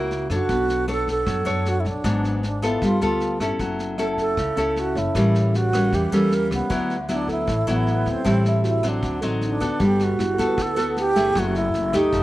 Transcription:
Already playing: upright bass C#2, nylon-string guitar C#3 A#3 E4, alto flute F#4
0.11 snare
0.30 upright bass F#2, nylon-string guitar D4 A4 C#5, alto flute F#4, kick, cross-stick, snare
0.49 upright bass B1, nylon-string guitar B3, kick, snare
0.69 snare
0.88 nylon-string guitar D4 A4 C#5, alto flute A4, cross-stick, snare
1.07 kick, snare
1.11 alto flute A4
1.26 upright bass F#2, nylon-string guitar F#3, kick, cross-stick, snare
1.45 upright bass F#2, nylon-string guitar D4 A4 C#5, snare
1.65 alto flute F#4, snare
1.80 alto flute E4
1.85 upright bass B1, alto flute D4, kick, snare
2.04 upright bass G#1, nylon-string guitar G#2 F#3 B3 D4, kick, cross-stick, snare
2.24 snare
2.43 alto flute D4, snare
2.62 nylon-string guitar B3 F4 A4, alto flute E4, kick, cross-stick, snare
2.82 upright bass G1, nylon-string guitar G3, alto flute F4, kick, snare
3.01 upright bass D2, nylon-string guitar B3 F4 A4, alto flute F4, snare
3.20 snare
3.40 upright bass G1, nylon-string guitar C#4 E4 A4, kick, cross-stick, snare
3.59 upright bass F#1, nylon-string guitar F#3, kick, snare
3.79 snare
3.98 nylon-string guitar C#4 E4 A4, alto flute A4, tine electric piano E5, cross-stick, snare
4.13 tine electric piano A5
4.18 alto flute A4, kick, snare
4.37 upright bass C#2, nylon-string guitar C#3, kick, cross-stick, snare
4.56 upright bass C#2, nylon-string guitar C#4 E4 A4, snare
4.76 alto flute F#4, snare
4.95 upright bass F#1, alto flute E4, tine electric piano C#5, kick, snare
5.15 upright bass A1, nylon-string guitar A2 G3 A#3 C#4, kick, cross-stick, snare
5.35 snare
5.54 alto flute F#4, snare
5.73 nylon-string guitar G3 A#3 C#4, kick, cross-stick, snare
5.93 upright bass E2, nylon-string guitar E3, alto flute G4, kick, snare
6.12 upright bass E2, nylon-string guitar G3 A#3 C#4, alto flute A4, snare
6.31 alto flute A#4, snare
6.51 upright bass C#2, alto flute B3, kick, cross-stick, snare
6.70 upright bass D2, nylon-string guitar D3 F#3 B3 E4, kick, snare
6.90 snare
7.09 nylon-string guitar F#3 B3 E4, alto flute D4, cross-stick, snare
7.28 alto flute E4, tine electric piano A4, kick, snare
7.47 upright bass A1, nylon-string guitar A2, kick, cross-stick, snare
7.67 upright bass A1, nylon-string guitar F#3 B3 E4, alto flute B3, snare
7.87 snare
8.06 upright bass D2, kick, snare
8.10 alto flute C4
8.24 upright bass A1, nylon-string guitar A2 G3 C4 E4, kick, cross-stick, snare
8.45 alto flute E4, snare
8.64 tine electric piano F#4, snare
8.68 alto flute E4
8.83 nylon-string guitar F#3 C4, kick, cross-stick, snare
8.88 alto flute D4
9.02 upright bass D2, nylon-string guitar D3, kick, snare
9.21 upright bass A1, nylon-string guitar F#3 C4 D#4, tine electric piano A4, snare
9.41 snare
9.46 alto flute D4
9.60 upright bass D2, nylon-string guitar B3 F#4 A4, kick, cross-stick, snare
9.80 upright bass G1, nylon-string guitar G3, kick, snare
9.85 alto flute G4
9.99 snare
10.04 alto flute F#4
10.19 upright bass G1, tine electric piano E4, cross-stick, snare
10.34 tine electric piano A4
10.38 upright bass D2, nylon-string guitar B3 F#4 A4, kick, snare
10.48 tine electric piano B4
10.58 nylon-string guitar D3, kick, cross-stick, snare
10.62 alto flute A4
10.76 nylon-string guitar B3 F#4 A4, snare
10.97 alto flute G4, snare
11.16 upright bass G1, nylon-string guitar A3 E4 G#4, kick, snare
11.35 upright bass F#1, nylon-string guitar F#3, alto flute F#4, kick, cross-stick, snare
11.55 alto flute E4, snare
11.74 upright bass F#1, snare
11.93 upright bass C#2, nylon-string guitar A3 D#4 G4, kick, cross-stick, snare
11.98 alto flute D#4
12.12 upright bass F1, nylon-string guitar F3, kick, snare

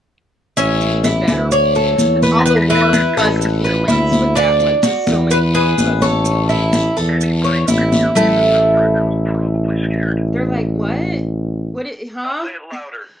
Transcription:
0.57 tuba A1, cuban tres C#4 E5, high conga, long guiro, maracas
0.81 high conga, maracas
1.04 cuban tres E4, high conga, short guiro, maracas
1.28 tuba D2, high conga, short guiro, maracas
1.51 cuban tres C#5 D5, high conga, long guiro, maracas
1.75 cuban tres A4, high conga, maracas
1.98 tuba E2, high conga, short guiro, maracas
2.22 cuban tres B4, high conga, short guiro, maracas
2.46 cuban tres B4, high conga, long guiro, maracas
2.70 cuban tres E4 B4, high conga, maracas
2.93 high conga, short guiro, maracas
3.17 tuba A1, cuban tres A4, short guiro, maracas
3.41 high conga, long guiro, maracas
3.64 cuban tres B4, high conga, maracas
3.88 tuba D2, cuban tres E4, high conga, short guiro, maracas
4.12 high conga, short guiro, maracas
4.35 cuban tres D4 D5, high conga, long guiro, maracas
4.60 high conga, maracas
4.83 cuban tres F#4, high conga, short guiro, maracas
5.07 tuba E2, high conga, short guiro, maracas
5.30 cuban tres B4, high conga, long guiro, maracas
5.54 cuban tres G#4 B4, high conga, maracas
5.78 tuba A1, high conga, short guiro, maracas
6.01 cuban tres A4 C#5, high conga, short guiro, maracas
6.25 high conga, long guiro, maracas
6.49 cuban tres E4, high conga, maracas
6.73 high conga, short guiro, maracas
6.96 tuba E2, cuban tres A4, short guiro, maracas
7.21 high conga, long guiro, maracas
7.44 cuban tres C#5, high conga, maracas
7.68 tuba A1, cuban tres E4, high conga, short guiro, maracas
7.92 high conga, short guiro, maracas
8.15 tuba A1, cuban tres A3 E4 A4, low conga, long guiro, maracas

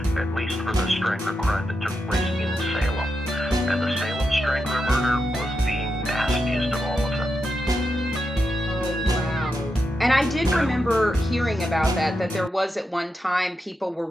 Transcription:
0.04 fingered electric bass E2, clean electric guitar A2 E3, kick, closed hi-hat
0.50 clean electric guitar A2 E3, snare, closed hi-hat
0.73 fingered electric bass G2, clean electric guitar A2 F#3, kick, snare, closed hi-hat
1.19 clean electric guitar A2 E3, snare, closed hi-hat
1.43 fingered electric bass F#2, clean electric guitar A2 E3, kick, snare, closed hi-hat
1.88 clean electric guitar A2 E3, snare, closed hi-hat
2.11 fingered electric bass E2, clean electric guitar A2 F#3, lead electric guitar C#5, kick, snare, closed hi-hat
2.56 clean electric guitar A2 E3, snare, closed hi-hat
2.60 lead electric guitar C5
2.81 fingered electric bass D2, clean electric guitar D3 A3, kick, closed hi-hat
3.26 clean electric guitar D3 A3, lead electric guitar D5, snare, closed hi-hat
3.51 fingered electric bass F#2, clean electric guitar D3 B3, lead electric guitar D5, kick, snare, closed hi-hat
3.95 clean electric guitar D3 A3, lead electric guitar E5, snare, closed hi-hat
4.20 fingered electric bass D2, clean electric guitar D3 A3, kick, closed hi-hat
4.46 lead electric guitar D5
4.65 clean electric guitar D3 A3, lead electric guitar E5, snare, closed hi-hat
4.88 fingered electric bass C2, clean electric guitar D3 B3, lead electric guitar F#5, kick, snare, closed hi-hat
5.34 clean electric guitar D3 A3, lead electric guitar F#5, snare, closed hi-hat
5.58 fingered electric bass A1, clean electric guitar D3 A3, kick, snare, closed hi-hat
6.03 clean electric guitar D3 A3, lead electric guitar E5, snare, closed hi-hat
6.28 fingered electric bass B1, clean electric guitar D3 B3, kick, snare, closed hi-hat
6.59 lead electric guitar D5
6.71 clean electric guitar D3 A3, snare, closed hi-hat
6.77 lead electric guitar D5
6.97 fingered electric bass C2, clean electric guitar D3 A3, kick, closed hi-hat
7.43 clean electric guitar D3 A3, lead electric guitar C5, snare, closed hi-hat
7.67 fingered electric bass D2, clean electric guitar D3 B3, kick, snare, closed hi-hat
8.12 clean electric guitar D3 A3, snare, closed hi-hat
8.16 lead electric guitar C#5
8.36 fingered electric bass A1, clean electric guitar A2 E3, kick, closed hi-hat
8.81 clean electric guitar A2 E3, snare, closed hi-hat
9.05 fingered electric bass B1, clean electric guitar A2 F#3, kick, snare, closed hi-hat
9.51 clean electric guitar A2 E3, snare, closed hi-hat
9.75 fingered electric bass C#2, clean electric guitar A2 E3, kick, closed hi-hat
10.21 clean electric guitar A2 E3, snare, closed hi-hat
10.44 fingered electric bass D2, clean electric guitar A2 F#3, kick, snare, closed hi-hat
10.89 clean electric guitar A2 E3, snare, closed hi-hat
11.14 fingered electric bass E2, clean electric guitar A2 E3, kick, snare, closed hi-hat
11.58 clean electric guitar A2 E3, snare, closed hi-hat
11.83 fingered electric bass G2, clean electric guitar A2 F#3, kick, snare, closed hi-hat
12.30 clean electric guitar A2 E3, snare, closed hi-hat

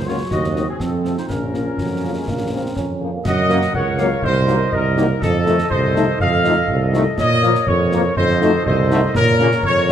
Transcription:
Already playing: tuba C#2, trombone section F#3 A#3
0.06 french horn section C#3 F#3 A#3, woodwind section F4, trumpet section C#5
0.31 tuba D#2, trombone section C4, woodwind section F#4, trumpet section D#5, concert bass drum, snare
0.44 snare
0.55 french horn section D#3 F#3 C4, snare
0.69 woodwind section C4, trumpet section G#4
0.80 tuba F2, trombone section F3, woodwind section C4, trumpet section A4, concert bass drum, snare
1.04 french horn section C3 F3 C4, snare
1.17 woodwind section D#4, trumpet section C5, snare
1.27 tuba A#1, trombone section F3 C#4, woodwind section C#4, trumpet section A#4, concert bass drum, snare
1.53 french horn section C#3 F3 A#3, snare
1.78 tuba F2, euphonium F#3, concert bass drum, snare
2.03 french horn section C#3 F3 A#3
2.15 euphonium G#3
2.27 tuba A#1, euphonium A#3, concert bass drum, snare
2.52 french horn section C#3 F3 A#3, euphonium C4
2.76 tuba F2, euphonium C#4, concert bass drum, snare
3.00 french horn section C#3 F3 A#3
3.13 euphonium A#3
3.25 tuba F#2, woodwind section A#4 F#5, trumpet section D#5, concert bass drum, snare, crash
3.48 trombone section F#3 A#3, french horn section F#3 A#3 C#4, snare
3.61 snare
3.74 tuba C#2, woodwind section A#4 F#5, trumpet section C#5, concert bass drum
3.98 trombone section F#3 A#3, french horn section F#3 A#3 C#4, woodwind section F5, snare
4.22 tuba C2, woodwind section A#4 D#5, trumpet section C5, concert bass drum
4.47 trombone section D#3 A#3, french horn section F#3 A#3 D#4, snare
4.71 tuba C2, woodwind section A#4 D#5, trumpet section A#4, concert bass drum
4.96 trombone section D#3 A#3, french horn section F#3 A#3 D#4, snare
5.21 tuba F2, woodwind section A4 D#5, trumpet section A4, concert bass drum, snare
5.46 trombone section D#3 A3, french horn section F3 A3 D#4, snare
5.58 snare
5.70 tuba C2, woodwind section A4 D#5, trumpet section C5, concert bass drum
5.95 trombone section D#3 A3, french horn section F3 A3 D#4, snare
6.20 tuba F2, woodwind section A4 D#5, trumpet section F5, concert bass drum
6.44 trombone section D#3 A3, french horn section F3 A3 D#4, snare
6.68 tuba C2, concert bass drum
6.93 trombone section D#3 A3, french horn section F3 A3 D#4, snare
7.18 tuba A#2, woodwind section A#4 C#5, trumpet section D#5, concert bass drum, snare, crash
7.43 trombone section F3 A#3, french horn section F3 A#3 F4, snare
7.55 snare
7.67 tuba F2, woodwind section A#4 C#5, trumpet section C#5, concert bass drum
7.92 french horn section F3 A#3 F4, trombone section F3 A#3, snare
8.16 tuba F2, woodwind section A4 D#5, trumpet section C5, concert bass drum
8.41 trombone section D#3 A3, french horn section A3 D#4 F#4, snare
8.65 tuba C2, woodwind section A4 D#5, trumpet section C5, concert bass drum
8.91 trombone section D#3 A3, french horn section A3 D#4 F#4, snare
9.15 tuba A#2, trumpet section A#4, woodwind section A#4 C#5, concert bass drum, snare
9.39 trombone section C#3 A#3, french horn section A#3 C#4 F4, snare
9.51 snare
9.63 tuba F2, woodwind section A#4 C#5, trumpet section C#5, concert bass drum
9.88 trombone section C#3

